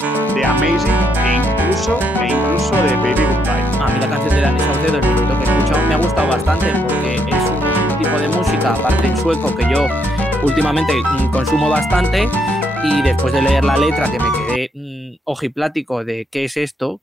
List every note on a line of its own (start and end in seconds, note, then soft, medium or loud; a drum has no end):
0.00 0.24 D3 loud
0.00 0.41 D3 medium
0.00 0.41 A3 loud
0.00 high conga soft
0.00 low agogo loud
0.00 long guiro medium
0.00 maracas medium
0.14 0.38 A3 medium
0.14 0.38 A4 medium
0.14 0.38 D5 medium
0.14 high conga soft
0.14 maracas medium
0.29 high conga loud
0.29 low agogo medium
0.29 short guiro medium
0.29 maracas medium
0.43 0.83 A1 loud
0.43 0.67 F#3 medium
0.43 0.66 F#3 medium
0.43 0.84 F#3 medium
0.43 0.84 D4 loud
0.43 0.67 F#4 loud
0.43 0.67 F#5 medium
0.43 high conga soft
0.43 low conga medium
0.43 low agogo loud
0.43 short guiro medium
0.43 maracas soft
0.57 high conga soft
0.57 low conga medium
0.57 long guiro medium
0.57 maracas medium
0.71 0.95 A3 medium
0.71 0.95 A4 medium
0.71 0.96 D5 medium
0.71 high conga soft
0.71 low agogo medium
0.85 1.53 A1 loud
0.85 1.02 F#3 medium
0.85 1.14 F#3 medium
0.85 1.14 D4 loud
0.85 high conga medium
0.85 low agogo loud
0.85 short guiro medium
0.85 maracas medium
1.00 1.12 C#4 medium
1.00 1.12 C#5 medium
1.00 1.13 E5 medium
1.00 high conga medium
1.00 short guiro medium
1.00 maracas soft
1.14 1.38 E3 medium
1.14 1.42 E3 medium
1.14 1.39 G3 medium
1.14 1.42 B3 loud
1.14 1.39 G4 medium
1.14 1.39 G5 medium
1.14 high conga soft
1.14 low agogo medium
1.14 long guiro medium
1.14 maracas medium
1.29 high conga soft
1.43 1.97 C#3 medium
1.43 1.98 A3 loud
1.43 1.55 C#4 medium
1.43 1.56 C#5 medium
1.43 1.55 E5 medium
1.43 high conga loud
1.43 low agogo loud
1.43 short guiro medium
1.43 maracas medium
1.57 1.85 E2 loud
1.57 1.81 E3 medium
1.57 1.81 G3 loud
1.57 1.82 G4 loud
1.57 1.82 G5 medium
1.57 high conga soft
1.57 low agogo medium
1.57 short guiro medium
1.57 maracas soft
1.72 high conga soft
1.72 long guiro medium
1.72 maracas medium
1.86 2.00 E2 medium
1.86 2.10 C#4 medium
1.86 2.10 C#5 medium
1.86 2.11 E5 medium
1.86 high conga soft
1.86 low agogo loud
2.00 2.67 D2 loud
2.00 2.16 G3 medium
2.00 high conga medium
2.00 low agogo medium
2.00 short guiro medium
2.00 maracas medium
2.14 2.23 D3 medium
2.14 2.39 F#3 loud
2.14 2.23 B3 loud
2.14 2.39 F#4 loud
2.14 2.39 F#5 loud
2.14 high conga medium
2.14 short guiro medium
2.14 maracas soft
2.29 2.52 D3 loud
2.29 2.70 D3 medium
2.29 2.70 A3 loud
2.29 high conga soft
2.29 low agogo loud
2.29 long guiro medium
2.29 maracas medium
2.43 2.67 A3 medium
2.43 2.67 A4 medium
2.43 2.67 D5 medium
2.43 high conga soft
2.58 high conga loud
2.58 low agogo medium
2.58 short guiro medium
2.58 maracas medium
2.72 3.13 A1 loud
2.72 2.96 F#3 loud
2.72 2.95 F#3 medium
2.72 3.13 F#3 medium
2.72 3.13 D4 loud
2.72 2.96 F#4 loud
2.72 2.96 F#5 loud
2.72 high conga soft
2.72 low conga medium
2.72 low agogo loud
2.72 short guiro medium
2.72 maracas soft
2.86 high conga soft
2.86 long guiro medium
2.86 maracas medium
3.01 3.25 A3 medium
3.01 3.25 A4 medium
3.01 3.25 D5 medium
3.01 high conga soft
3.01 low agogo medium
3.15 3.82 A1 loud
3.15 3.31 F#3 medium
3.15 3.43 F#3 medium
3.15 3.43 D4 loud
3.15 high conga medium
3.15 low timbale medium
3.15 low agogo loud
3.15 short guiro medium
3.15 maracas medium
3.30 3.42 C#4 medium
3.30 3.42 C#5 medium
3.30 3.42 E5 medium
3.30 high conga medium
3.30 short guiro medium
3.30 maracas soft
3.44 3.67 E3 medium
3.44 3.72 E3 medium
3.44 3.68 G3 medium
3.44 3.71 B3 loud
3.44 3.68 G4 medium
3.44 3.68 G5 medium
3.44 high conga soft
3.44 low agogo medium
3.44 long guiro medium
3.44 maracas medium
3.59 high conga soft
3.72 4.31 C#3 medium
3.72 4.31 A3 loud
3.72 3.84 C#4 medium
3.72 3.84 C#5 medium
3.72 3.85 E5 medium
3.72 high conga loud
3.72 low agogo loud
3.72 short guiro medium
3.72 maracas medium
3.87 4.27 A2 loud
3.87 4.10 E3 medium
3.87 4.10 G3 loud
3.87 4.10 G4 medium
3.87 4.11 G5 medium
3.87 high conga soft
3.87 low agogo medium
3.87 short guiro medium
3.87 maracas soft
4.01 high conga soft
4.01 long guiro medium
4.01 maracas medium
4.16 4.39 C#4 medium
4.16 4.39 C#5 medium
4.16 4.40 E5 medium
4.16 high conga soft
4.16 low agogo loud
4.30 4.96 D2 medium
4.30 4.45 G3 medium
4.30 high conga medium
4.30 low agogo medium
4.30 short guiro medium
4.30 maracas medium
4.44 4.58 D3 medium
4.44 4.68 F#3 medium
4.44 4.58 B3 medium
4.44 4.68 F#4 medium
4.44 4.68 F#5 loud
4.44 high conga medium
4.44 short guiro medium
4.44 maracas soft
4.59 4.81 D3 medium
4.59 4.99 D3 medium
4.59 4.99 A3 loud
4.59 cowbell loud
4.59 high conga soft
4.59 low agogo loud
4.59 long guiro medium
4.59 maracas medium
4.73 4.97 A3 medium
4.73 4.97 A4 medium
4.73 4.97 D5 medium
4.73 high conga soft
4.73 maracas medium
4.88 cowbell medium
4.88 high conga loud
4.88 low agogo medium
4.88 short guiro medium
4.88 maracas medium
5.02 5.42 A1 loud
5.02 5.26 F#3 loud
5.02 5.25 F#3 medium
5.02 5.43 F#3 medium
5.02 5.42 D4 loud
5.02 5.26 F#4 medium
5.02 5.26 F#5 loud
5.02 cowbell medium
5.02 high conga soft
5.02 low conga medium
5.02 low agogo loud
5.02 short guiro medium
5.02 maracas soft
5.17 cowbell loud
5.17 long guiro medium
5.17 maracas medium
5.31 5.54 A3 medium
5.31 5.54 A4 medium
5.31 5.55 D5 medium
5.31 high conga soft
5.31 low agogo medium
5.45 6.11 A1 loud
5.45 5.61 F#3 medium
5.45 5.72 F#3 medium
5.45 5.72 D4 loud
5.45 cowbell medium
5.45 high conga medium
5.45 low agogo loud
5.45 short guiro medium
5.45 maracas medium
5.59 5.71 C#4 medium
5.59 5.71 C#5 medium
5.59 5.71 E5 medium
5.59 cowbell medium
5.59 high conga medium
5.59 short guiro medium
5.59 maracas soft
5.73 5.97 E3 loud
5.73 6.03 E3 medium
5.73 5.97 G3 medium
5.73 6.03 B3 loud
5.73 5.97 G4 medium
5.73 5.97 G5 medium
5.73 cowbell loud
5.73 high conga soft
5.73 low agogo medium
5.73 long guiro medium
5.73 maracas medium
5.89 high conga soft
6.02 6.61 C#3 medium
6.02 6.60 A3 medium
6.02 6.14 C#4 medium
6.02 6.15 C#5 medium
6.02 6.15 E5 medium
6.02 cowbell medium
6.02 high conga loud
6.02 low agogo loud
6.02 short guiro medium
6.02 maracas medium
6.17 6.43 E2 loud
6.17 6.40 E3 medium
6.17 6.41 G3 loud
6.17 6.41 G4 medium
6.17 6.41 G5 loud
6.17 high conga soft
6.17 low agogo medium
6.17 short guiro medium
6.17 maracas soft
6.31 cowbell loud
6.31 high conga soft
6.31 long guiro medium
6.31 maracas medium
6.46 6.59 E2 medium
6.46 6.69 C#4 medium
6.46 6.69 C#5 medium
6.46 6.70 E5 medium
6.46 high conga soft
6.46 low agogo loud
6.60 7.26 D2 loud
6.60 6.76 G3 medium
6.60 cowbell medium
6.60 high conga medium
6.60 low agogo loud
6.60 short guiro medium
6.60 maracas medium
6.74 6.97 F#3 loud
6.74 6.97 F#4 loud
6.74 6.98 F#5 loud
6.74 high conga medium
6.74 short guiro medium
6.74 maracas soft
6.89 7.12 D3 loud
6.89 cowbell loud
6.89 high conga soft
6.89 low agogo loud
6.89 long guiro medium
6.89 maracas medium
7.03 7.27 A3 medium
7.03 7.27 A4 medium
7.03 7.27 D5 medium
7.03 high conga soft
7.17 cowbell medium
7.17 high conga loud
7.17 low agogo medium
7.17 short guiro medium
7.17 maracas medium
7.31 7.71 A1 loud
7.31 7.59 C#3 medium
7.31 7.55 F#3 loud
7.31 7.55 F#3 medium
7.31 7.58 A3 loud
7.31 7.55 F#4 loud
7.31 7.55 F#5 loud
7.31 cowbell medium
7.31 high conga soft
7.31 low conga medium
7.31 low agogo loud
7.31 short guiro medium
7.31 maracas soft
7.46 cowbell loud
7.46 high conga soft
7.46 long guiro medium
7.46 maracas medium
7.60 7.88 F#3 medium
7.60 7.84 A3 medium
7.60 7.87 D4 loud
7.60 7.84 A4 medium
7.60 7.84 D5 medium
7.60 high conga soft
7.60 low agogo medium
7.75 8.41 A1 loud
7.75 7.90 F#3 medium
7.75 cowbell medium
7.75 high conga medium
7.75 low agogo loud
7.75 short guiro medium
7.75 maracas medium
7.88 8.03 E3 medium
7.88 8.00 C#4 medium
7.88 8.04 C#4 loud
7.88 8.01 C#5 medium
7.88 8.01 E5 medium
7.88 cowbell medium
7.88 high conga medium
7.88 short guiro medium
7.88 maracas soft
8.03 8.17 E3 medium
8.03 8.27 E3 loud
8.03 8.27 G3 medium
8.03 8.17 B3 loud
8.03 8.27 G4 medium
8.03 8.27 G5 medium
8.03 cowbell loud
8.03 high conga soft
8.03 low agogo medium
8.03 long guiro medium
8.03 maracas medium
8.18 9.01 C#3 medium
8.18 9.00 A3 medium
8.18 high conga soft
8.18 maracas medium
8.32 8.44 C#4 medium
8.32 8.44 C#5 medium
8.32 8.44 E5 medium
8.32 cowbell medium
8.32 high conga loud
8.32 low agogo loud
8.32 short guiro medium
8.32 maracas medium
8.46 8.73 A2 loud
8.46 8.69 E3 medium
8.46 8.70 G3 loud
8.46 8.70 G4 medium
8.46 8.70 G5 loud
8.46 high timbale medium
8.46 low agogo medium
8.46 short guiro medium
8.46 maracas soft
8.57 high conga soft
8.57 high timbale medium
8.57 maracas medium
8.61 cowbell loud
8.61 high bongo medium
8.61 long guiro medium
8.66 high timbale loud
8.70 high bongo medium
8.75 8.88 E2 medium
8.75 8.99 C#4 medium
8.75 8.99 C#5 medium
8.75 8.99 E5 medium
8.75 high conga soft
8.75 low agogo loud
8.75 maracas medium
8.79 high bongo loud
8.89 9.55 D2 medium
8.89 9.05 G3 medium
8.89 cowbell medium
8.89 low bongo loud
8.89 high conga medium
8.89 low agogo medium
8.89 short guiro medium
8.89 maracas medium
8.94 low timbale loud
8.99 low bongo loud
9.03 9.15 F#3 loud
9.03 9.16 F#4 medium
9.03 9.16 F#5 medium
9.03 high conga medium
9.03 low timbale medium
9.03 short guiro medium
9.03 maracas soft
9.08 low bongo medium
9.13 low timbale loud
9.18 cowbell loud
9.18 high conga soft
9.18 low agogo loud
9.18 long guiro medium
9.18 maracas medium
9.32 9.56 A3 medium
9.32 9.56 A4 medium
9.32 9.56 A5 medium
9.32 high conga soft
9.32 maracas medium
9.46 cowbell medium
9.46 high conga loud
9.46 low agogo medium
9.46 short guiro medium
9.46 maracas medium
9.60 10.01 D2 medium
9.60 9.85 F#4 medium
9.60 9.77 F5 medium
9.60 9.85 F#5 medium
9.60 9.85 F#6 medium
9.60 cowbell medium
9.60 high conga soft
9.60 low conga medium
9.60 low agogo loud
9.60 short guiro medium
9.60 maracas soft
9.74 9.90 F#5 loud
9.74 cowbell loud
9.74 high conga soft
9.74 low conga medium
9.74 long guiro medium
9.74 maracas medium
9.89 10.13 D4 medium
9.89 10.13 D5 medium
9.89 10.04 E5 medium
9.89 10.14 D6 medium
9.89 high conga soft
9.89 low agogo medium
10.03 10.70 A1 medium
10.03 10.18 D5 medium
10.03 cowbell medium
10.03 high conga medium
10.03 low agogo loud
10.03 short guiro medium
10.03 maracas medium
10.18 10.30 G3 medium
10.18 10.30 G4 medium
10.18 10.34 C#5 medium
10.18 10.30 G5 medium
10.18 cowbell medium
10.18 high conga medium
10.18 short guiro medium
10.18 maracas soft
10.32 10.44 G3 medium
10.32 10.44 G4 medium
10.32 10.45 B4 medium
10.32 10.44 G5 medium
10.32 cowbell loud
10.32 high conga soft
10.32 low agogo medium
10.32 long guiro medium
10.32 maracas medium
10.46 10.70 E4 medium
10.46 10.61 E5 loud
10.46 10.71 E5 medium
10.46 10.71 E6 medium
10.46 high conga soft
10.46 maracas medium
10.60 10.75 G5 medium
10.60 cowbell medium
10.60 high conga loud
10.60 low agogo loud
10.60 short guiro medium
10.60 maracas medium
10.75 11.16 E2 loud
10.75 10.87 G4 medium
10.75 10.88 G5 medium
10.75 10.91 B5 loud
10.75 10.88 G6 medium
10.75 high conga soft
10.75 low agogo medium
10.75 short guiro medium
10.75 maracas soft
10.89 11.02 C#4 medium
10.89 11.02 C#5 medium
10.89 11.03 C#6 medium
10.89 11.02 C#6 medium
10.89 cowbell loud
10.89 high conga soft
10.89 long guiro medium
10.89 maracas medium
11.04 11.28 G4 medium
11.04 11.28 G5 medium
11.04 11.13 E6 loud
11.04 11.28 G6 medium
11.04 high conga soft
11.04 low agogo loud
11.18 11.85 D2 medium
11.18 cowbell medium
11.18 high conga medium
11.18 low timbale medium
11.18 low agogo medium
11.18 short guiro medium
11.18 maracas medium
11.33 11.56 D4 medium
11.33 11.57 D5 medium
11.33 11.57 D6 medium
11.33 high conga medium
11.33 short guiro medium
11.33 maracas soft
11.47 11.77 A5 loud
11.47 cowbell loud
11.47 high conga soft
11.47 low agogo loud
11.47 long guiro medium
11.47 maracas medium
11.62 11.85 A3 medium
11.62 11.85 A4 medium
11.62 11.85 A5 medium
11.62 high conga soft
11.76 11.92 F5 medium
11.76 cowbell medium
11.76 high conga loud
11.76 low agogo medium
11.76 short guiro medium
11.76 maracas medium
11.90 12.31 A1 loud
11.90 12.14 F#4 medium
11.90 12.19 F#5 loud
11.90 12.14 F#5 medium
11.90 12.15 F#6 medium
11.90 cowbell medium
11.90 high conga soft
11.90 low conga medium
11.90 low agogo loud
11.90 short guiro medium
11.90 maracas soft
12.04 cowbell loud
12.04 high conga soft
12.04 long guiro medium
12.04 maracas medium
12.18 12.43 D4 medium
12.18 12.43 D5 medium
12.18 12.43 D6 medium
12.18 high conga soft
12.18 low agogo medium
12.32 13.00 A1 medium
12.32 12.63 A5 loud
12.32 cowbell medium
12.32 high conga medium
12.32 low timbale medium
12.32 low agogo loud
12.32 short guiro medium
12.32 maracas medium
12.47 12.59 G3 medium
12.47 12.59 G4 medium
12.47 12.60 G5 medium
12.47 cowbell medium
12.47 high conga medium
12.47 short guiro medium
12.47 maracas soft
12.61 12.73 G3 medium
12.61 12.74 G4 medium
12.61 12.78 E5 medium
12.61 12.74 G5 medium
12.61 cowbell loud
12.61 high conga soft
12.61 low agogo medium
12.61 long guiro medium
12.61 maracas medium
12.76 12.99 E4 medium
12.76 13.00 E5 medium
12.76 13.05 G5 loud
12.76 13.00 E6 medium
12.76 high conga soft
12.90 cowbell medium
12.90 high conga loud
12.90 low agogo loud
12.90 short guiro medium
12.90 maracas medium
13.05 13.45 E2 loud
13.05 13.17 G4 medium
13.05 13.17 G5 medium
13.05 13.17 G6 medium
13.05 high conga soft
13.05 low agogo medium
13.05 short guiro medium
13.05 maracas soft
13.19 13.31 C#4 medium
13.19 13.31 C#5 medium
13.19 13.31 C#6 medium
13.19 cowbell loud
13.19 high conga soft
13.19 long guiro medium
13.19 maracas medium
13.33 13.57 G4 medium
13.33 13.58 G5 medium
13.33 13.50 A5 loud
13.33 13.58 G6 medium
13.33 high conga soft
13.33 low agogo loud
13.47 14.14 D2 loud
13.47 13.61 B5 loud
13.47 cowbell medium
13.47 high conga medium
13.47 low timbale medium
13.47 low agogo medium
13.47 short guiro medium
13.47 maracas medium
13.62 13.86 D4 medium
13.62 13.86 D5 medium
13.62 13.78 C#6 loud
13.62 13.86 D6 medium
13.62 high conga medium
13.62 short guiro medium
13.62 maracas soft
13.76 13.90 D6 loud
13.76 cowbell loud
13.76 high conga soft
13.76 low agogo loud
13.76 long guiro medium
13.76 maracas medium
13.90 14.14 A3 medium
13.90 14.14 A4 medium
13.90 14.07 F#5 medium
13.90 14.15 A5 medium
13.90 high conga soft
14.04 14.19 A5 medium
14.04 cowbell medium
14.04 high conga loud
14.04 low agogo medium
14.04 short guiro medium
14.04 maracas medium
14.19 14.56 D2 medium
14.19 14.43 F#4 medium
14.19 14.43 F#5 medium
14.19 14.34 D6 loud
14.19 14.44 F#6 medium
14.19 cowbell medium
14.19 high conga soft
14.19 low conga medium
14.19 low agogo loud
14.19 short guiro medium
14.19 maracas soft
14.33 14.50 C#6 loud
14.33 cowbell loud
14.33 high conga soft
14.33 low conga medium
14.33 long guiro medium
14.33 maracas medium
14.48 14.56 D4 medium
14.48 14.56 D5 medium
14.48 14.56 A5 loud
14.48 14.56 D6 medium
14.48 high conga soft
14.48 low agogo medium
14.48 maracas medium